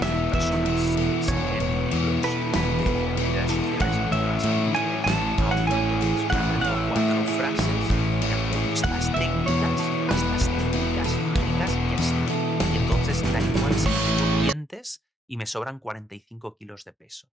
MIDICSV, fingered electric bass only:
0, 0, Header, 1, 2, 480
1, 0, Start_track
1, 0, Key_signature, 3, "major"
1, 0, Tempo, 628931
1, 981, Time_signature, 4, 2, 24, 8
1, 11087, End_track
2, 0, Start_track
2, 0, Title_t, "Fingered electric bass"
2, 0, Program_c, 0, 33
2, 13, Note_on_c, 0, 28, 92
2, 203, Note_off_c, 0, 28, 0
2, 257, Note_on_c, 0, 28, 85
2, 824, Note_off_c, 0, 28, 0
2, 981, Note_on_c, 0, 28, 106
2, 1170, Note_off_c, 0, 28, 0
2, 1222, Note_on_c, 0, 28, 96
2, 1411, Note_off_c, 0, 28, 0
2, 1473, Note_on_c, 0, 40, 88
2, 1658, Note_off_c, 0, 40, 0
2, 1952, Note_on_c, 0, 28, 96
2, 2138, Note_off_c, 0, 28, 0
2, 2186, Note_on_c, 0, 28, 79
2, 2752, Note_off_c, 0, 28, 0
2, 2909, Note_on_c, 0, 33, 105
2, 3098, Note_off_c, 0, 33, 0
2, 3140, Note_on_c, 0, 33, 92
2, 3332, Note_off_c, 0, 33, 0
2, 3387, Note_on_c, 0, 45, 82
2, 3577, Note_off_c, 0, 45, 0
2, 3864, Note_on_c, 0, 33, 95
2, 4055, Note_off_c, 0, 33, 0
2, 4109, Note_on_c, 0, 33, 89
2, 4674, Note_off_c, 0, 33, 0
2, 4832, Note_on_c, 0, 33, 96
2, 5020, Note_off_c, 0, 33, 0
2, 5057, Note_on_c, 0, 33, 96
2, 5251, Note_off_c, 0, 33, 0
2, 5311, Note_on_c, 0, 45, 89
2, 5499, Note_off_c, 0, 45, 0
2, 5791, Note_on_c, 0, 33, 94
2, 5979, Note_off_c, 0, 33, 0
2, 6029, Note_on_c, 0, 33, 81
2, 6594, Note_off_c, 0, 33, 0
2, 6749, Note_on_c, 0, 28, 98
2, 6938, Note_off_c, 0, 28, 0
2, 6995, Note_on_c, 0, 28, 101
2, 7181, Note_off_c, 0, 28, 0
2, 7238, Note_on_c, 0, 40, 86
2, 7423, Note_off_c, 0, 40, 0
2, 7718, Note_on_c, 0, 28, 110
2, 7903, Note_off_c, 0, 28, 0
2, 7948, Note_on_c, 0, 28, 81
2, 8511, Note_off_c, 0, 28, 0
2, 8671, Note_on_c, 0, 28, 100
2, 8857, Note_off_c, 0, 28, 0
2, 8915, Note_on_c, 0, 28, 90
2, 9100, Note_off_c, 0, 28, 0
2, 9149, Note_on_c, 0, 40, 80
2, 9335, Note_off_c, 0, 40, 0
2, 9626, Note_on_c, 0, 28, 96
2, 9813, Note_off_c, 0, 28, 0
2, 9862, Note_on_c, 0, 28, 78
2, 10078, Note_off_c, 0, 28, 0
2, 10102, Note_on_c, 0, 30, 77
2, 10317, Note_off_c, 0, 30, 0
2, 10335, Note_on_c, 0, 32, 82
2, 10553, Note_off_c, 0, 32, 0
2, 10576, Note_on_c, 0, 33, 104
2, 11087, Note_off_c, 0, 33, 0
2, 11087, End_track
0, 0, End_of_file